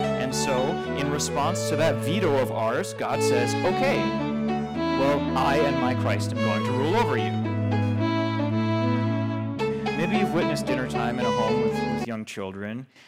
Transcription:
0.00 0.30 C#2 medium
0.00 0.33 A4 medium
0.00 0.19 A4 medium
0.00 0.31 E5 medium
0.17 0.29 G4 medium
0.29 0.85 D2 medium
0.29 1.42 F#4 medium
0.29 0.45 A4 medium
0.29 0.60 A5 loud
0.44 0.59 F#4 medium
0.58 0.74 A4 medium
0.58 0.88 F#5 medium
0.72 0.85 F#4 medium
0.86 1.44 E2 medium
0.86 1.01 B4 medium
0.86 0.99 E5 medium
0.99 1.15 G#4 medium
0.99 1.08 D5 medium
1.13 1.29 B4 medium
1.27 1.40 G#4 soft
1.27 1.42 B4 medium
1.41 2.91 A2 medium
1.41 2.81 A4 medium
1.41 1.57 C#5 medium
1.41 2.01 D5 medium
1.56 1.71 A4 soft
1.70 1.85 C#5 soft
1.84 1.98 A4 soft
1.98 2.14 C#5 medium
1.98 2.84 C#5 medium
2.13 2.29 A4 soft
2.27 2.41 C#5 soft
2.40 2.54 A4 soft
2.54 2.70 C#5 soft
2.68 2.83 A4 soft
2.81 2.97 C#5 medium
2.96 3.08 A4 medium
3.08 3.67 A2 medium
3.08 3.67 C#4 medium
3.08 3.38 A4 loud
3.08 3.37 A5 medium
3.36 3.66 G#4 medium
3.36 3.68 G#5 medium
3.64 4.21 C#2 medium
3.64 4.74 A3 medium
3.64 3.92 F#4 loud
3.64 3.93 F#5 medium
3.92 4.19 E4 medium
3.92 4.23 E5 medium
4.19 4.76 D2 medium
4.19 4.27 D4 medium
4.19 4.50 D5 medium
4.48 4.56 F#4 medium
4.48 4.77 F#5 medium
4.75 5.83 E2 medium
4.75 5.31 C#4 medium
4.75 5.15 E4 medium
4.75 5.16 E5 medium
5.16 5.30 D4 medium
5.16 5.22 D5 medium
5.28 6.38 B3 medium
5.28 6.10 E4 medium
5.28 6.10 E5 medium
5.83 6.36 G#2 medium
6.36 7.46 A2 medium
6.36 6.91 A3 medium
6.36 6.62 C#5 loud
6.36 6.68 C#6 medium
6.63 6.90 B4 medium
6.63 6.93 B5 medium
6.90 7.47 A3 medium
6.90 7.17 A4 medium
6.90 7.17 A5 medium
7.17 7.25 F#4 medium
7.17 7.44 F#5 medium
7.44 8.00 G#2 medium
7.44 8.00 B3 medium
7.44 7.52 E4 medium
7.44 7.74 E5 medium
7.71 7.79 G#4 medium
7.71 7.98 G#5 medium
7.98 9.58 A2 medium
7.98 8.52 C#4 medium
7.98 8.41 E4 medium
7.98 8.40 E5 medium
8.39 8.52 D4 medium
8.39 8.52 D5 medium
8.52 8.60 A3 medium
8.52 9.31 E4 medium
8.52 9.31 E5 medium
8.79 9.05 B3 medium
9.06 9.60 C#4 medium
9.59 10.68 C#2 medium
9.59 10.66 A3 medium
9.59 9.67 A4 loud
9.59 9.67 A5 medium
9.86 9.94 G#4 loud
9.86 10.14 G#5 medium
10.13 10.22 F#4 medium
10.13 10.38 F#5 medium
10.39 10.49 E4 medium
10.39 10.66 E5 medium
10.66 11.19 D2 medium
10.66 11.23 A3 medium
10.66 10.75 D4 medium
10.66 10.93 D5 medium
10.94 11.02 F#4 medium
10.94 11.23 F#5 medium
11.20 12.05 D2 medium
11.20 11.76 G#3 medium
11.20 11.49 B4 loud
11.20 11.48 B5 medium
11.47 11.73 A4 medium
11.47 11.56 A5 medium
11.73 12.05 B3 medium
11.73 12.00 G#4 medium
11.73 11.83 G#5 medium
12.01 12.05 F#4 medium

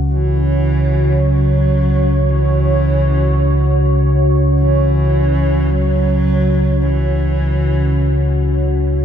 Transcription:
0.00 9.04 C#2 medium
0.00 9.04 C#3 medium
0.00 9.04 C#4 medium
0.00 9.04 F#4 medium
0.00 8.62 C#5 medium
0.12 1.21 E3 medium
1.19 2.32 F#3 medium
2.30 4.00 E3 medium
4.59 5.73 E3 medium
5.71 6.84 F#3 medium
6.82 8.48 E3 medium

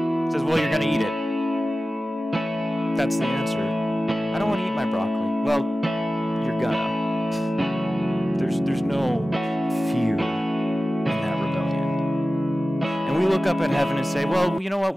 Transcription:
0.00 0.56 E3 medium
0.00 0.56 B3 soft
0.00 0.57 E4 medium
0.00 0.57 F#4 medium
0.56 1.00 A2 medium
0.56 1.01 E3 medium
0.56 1.01 A3 medium
0.56 1.01 C#4 medium
0.56 0.99 E4 medium
1.00 2.34 A3 soft
1.00 2.35 C#4 soft
1.00 2.36 E4 soft
2.33 3.21 E3 medium
2.33 3.22 A3 medium
2.33 3.23 C#4 medium
2.33 3.24 E4 medium
3.21 4.09 E3 medium
3.21 4.09 A3 medium
3.21 4.10 C#4 medium
3.21 4.11 E4 medium
4.08 4.53 A2 medium
4.08 4.53 E3 medium
4.08 4.54 A3 medium
4.08 4.53 C#4 medium
4.08 4.51 E4 medium
4.53 5.84 A3 soft
4.53 5.85 C#4 soft
4.53 5.86 E4 soft
5.83 6.71 E3 medium
5.83 6.72 A3 medium
5.83 6.73 C#4 medium
5.83 6.74 E4 medium
6.71 7.61 E3 medium
6.71 7.62 A3 medium
6.71 7.62 C#4 medium
6.71 7.62 E4 medium
7.59 9.33 F#2 medium
7.59 9.34 C#3 medium
7.59 9.32 E3 medium
7.59 9.33 A3 medium
7.63 9.35 C#4 medium
7.63 9.35 F#4 medium
9.32 10.18 E3 medium
9.32 10.19 A3 medium
9.32 10.21 C#4 medium
9.32 10.21 F#4 medium
10.19 11.07 E3 medium
10.19 11.07 A3 medium
10.19 11.10 C#4 medium
10.19 11.08 F#4 medium
11.06 12.83 C#3 medium
11.06 12.81 E3 medium
11.06 12.82 G#3 medium
11.06 12.84 C#4 medium
11.11 12.84 E4 medium
12.81 13.71 E3 medium
12.81 13.71 G#3 medium
12.81 13.73 C#4 medium
12.81 13.74 E4 medium
13.71 14.58 E3 medium
13.71 14.58 G#3 medium
13.71 14.58 C#4 medium
13.71 14.58 E4 medium

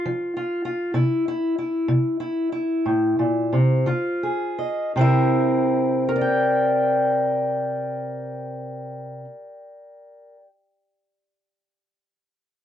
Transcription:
0.00 0.35 F4 soft
0.00 3.84 C5 medium
0.06 0.59 F3 medium
0.37 0.64 F4 soft
0.65 0.91 F4 soft
0.94 1.49 C3 medium
0.94 1.25 E4 medium
1.28 1.57 E4 soft
1.58 2.19 E4 soft
1.88 2.45 C3 medium
2.20 2.51 E4 soft
2.52 3.82 E4 soft
2.86 3.18 A2 medium
3.19 3.52 A#2 medium
3.53 3.86 C3 medium
3.86 4.50 C#3 medium
3.86 4.91 F4 soft
4.23 4.91 G#4 soft
4.59 4.91 D#5 soft
4.96 9.23 C3 medium
4.96 9.24 C4 medium
4.96 6.08 E4 medium
5.01 6.09 A#4 medium
5.01 6.00 E5 medium
6.09 10.36 A#4 medium
6.16 10.43 D5 medium
6.21 10.48 G5 medium

